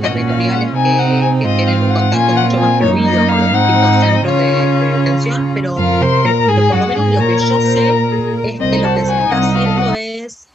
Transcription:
0.02 A#2 C#4 F#4 D#5
0.28 F5
0.39 F4
0.52 F#5
0.75 C3 C4 D#4 G#5
0.99 F#5
1.21 G#5
1.43 G#2 C4 F4 D#5
1.67 F5
1.90 F#5
2.13 A#2 C#4 F4 G#5
2.37 F#5
2.48 C4
2.58 G#5
2.81 F#2 A#3 D#4 C#5
3.05 D#5
3.29 F5
3.52 G#2 C4 D#4 F#5
4.02 D#5
4.27 C#3 C#4 F4 C#5
5.77 F2 F4 A#4 F5
6.01 C3 C5 C6
6.25 A#2 A#4 A#5
6.48 G#2 G#4 G#5
6.72 F#2 F#4 F#5
6.95 G#2 G#4 G#5
7.19 A#2 A#4 C#5 A#5
7.43 A#4
7.67 C5
7.90 A#4
8.12 G#4
8.37 A#4
8.60 C2 C4 C5 D#5
8.72 D#4
8.84 F#4 A5
8.96 A4
9.07 F#4 G#5
9.20 D#4
9.30 C2 C4 D#5 F#5
9.43 D#4
9.55 F#4 F5
9.65 A4
9.77 F#4 F#5
9.89 D#4

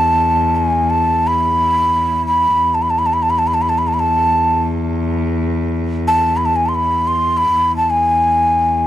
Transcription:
Already playing: E2 A5
0.56 G#5
0.90 A5
1.27 B5
2.27 B5
2.56 E2
2.75 A5
2.82 B5
2.90 A5
2.99 B5
3.06 A5
3.13 B5
3.22 A5
3.30 B5
3.39 A5
3.47 B5
3.54 A5
3.62 B5
3.69 A5
3.78 B5
3.88 A5
3.94 B5
4.00 A5
6.08 A5
6.37 B5
6.46 A5
6.56 G#5
6.66 A5 C6
6.75 B5
7.07 C6
7.37 B5
7.56 E2
7.77 A5
7.90 G#5

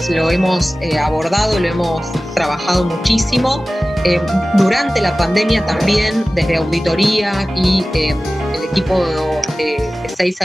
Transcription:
Already playing: G3 C4 D#4 G4 A#4 D5 D#5 A#5
0.00 A#1 C5
0.15 D#3 A#3 D4
0.29 G3 C4 D#4 A#4 D5, muted clean electric guitar stroke, kick, closed hi-hat
0.45 D#3 A#3 D4, muted fingered electric bass stroke, closed hi-hat
0.60 C2, muted clean electric guitar stroke, kick, closed hi-hat
0.76 muted clean electric guitar stroke
0.91 A#1 D#3 A#3 D#4, snare, closed hi-hat
1.07 kick
1.22 muted clean electric guitar stroke, snare, closed hi-hat
1.37 A1, muted clean electric guitar stroke, kick
1.51 A#1 G#3 C4 D4 F4 G#4 A#4 F5 C6, kick, closed hi-hat
1.70 snare
1.83 muted clean electric guitar stroke, closed hi-hat
1.98 C4 D4 A#4
2.13 muted clean electric guitar stroke, snare, closed hi-hat
2.29 muted clean electric guitar stroke
2.44 closed hi-hat
2.59 C4 D4 G#4
2.74 G#3 C4 D4 F4 A#4, kick, closed hi-hat
2.90 C4 D4 G#4, muted fingered electric bass stroke, closed hi-hat
3.04 G#1, kick, closed hi-hat
3.20 muted clean electric guitar stroke, kick, closed hi-hat
3.30 D5
3.35 A#1 C5, snare, closed hi-hat
3.51 muted clean electric guitar stroke
3.66 C4 D4 G#4 D#5, closed hi-hat
3.82 D2, muted clean electric guitar stroke, kick
3.96 D#2 G3 A#3 D4 D#4 F4 A#4 G5 D6, kick, closed hi-hat, tambourine
4.14 snare
4.28 F5, muted clean electric guitar stroke, closed hi-hat, tambourine
4.43 G3 D4 G4
4.58 snare, closed hi-hat, tambourine
4.73 muted fingered electric bass stroke, muted clean electric guitar stroke
4.88 D2, open hi-hat, tambourine
5.04 G3 D4 F4
5.19 G3 A#3 D#4 F4 A#4 D#5, muted clean electric guitar stroke, kick, closed hi-hat, tambourine
5.35 G3 D4 F4, muted fingered electric bass stroke, closed hi-hat
5.49 D#2, muted clean electric guitar stroke, kick, closed hi-hat, tambourine
5.65 muted clean electric guitar stroke
5.80 D2 G3 D4 G4 D5, snare, closed hi-hat, tambourine
5.96 kick
6.11 muted clean electric guitar stroke, snare, closed hi-hat, tambourine
6.26 C#2, muted clean electric guitar stroke, kick
6.41 D2 G#3 C4 D4 F4 G#4 C5 F5 C6, kick, closed hi-hat
6.59 snare
6.72 muted clean electric guitar stroke, closed hi-hat, tambourine
6.87 G#3 C4 G#4
7.03 snare, closed hi-hat, tambourine
7.18 muted clean electric guitar stroke, muted fingered electric bass stroke
7.33 C2, closed hi-hat, tambourine
7.48 G#3 C4 F4
7.63 C#2 G#3 C#4 D#4 F4 G#4 B4 F5 C#6, muted clean electric guitar stroke, kick, closed hi-hat, tambourine
7.79 B3 D#4 F4, closed hi-hat
7.93 B1, muted clean electric guitar stroke, kick, closed hi-hat, tambourine
8.10 muted clean electric guitar stroke, kick, closed hi-hat
8.24 C#2 G4, muted clean electric guitar stroke, tambourine
8.40 B3 D#4 F4 G#4
8.55 B4, muted clean electric guitar stroke, tambourine
8.70 B1, muted clean electric guitar stroke, snare
8.85 C2 D#3 G3 A#3 C4 D4 D#4 G4 A4 A#4 A#5, kick, crash, tambourine
8.93 A#4
9.04 snare
9.16 muted clean electric guitar stroke, closed hi-hat, tambourine
9.31 D#3 A#3 D#4, closed hi-hat
9.47 F4, muted clean electric guitar stroke, snare, tambourine
9.62 muted clean electric guitar stroke, muted fingered electric bass stroke
9.78 A#1, kick, closed hi-hat, tambourine
9.93 D#3 A#3 D4, closed hi-hat
10.08 G3 C4 D4 D#4 G4 A#4, muted clean electric guitar stroke, closed hi-hat, tambourine

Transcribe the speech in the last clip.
lo hemos eh, abordado, lo hemos trabajado muchísimo eh, durante la pandemia también, desde auditoría y eh, el equipo de, Seiza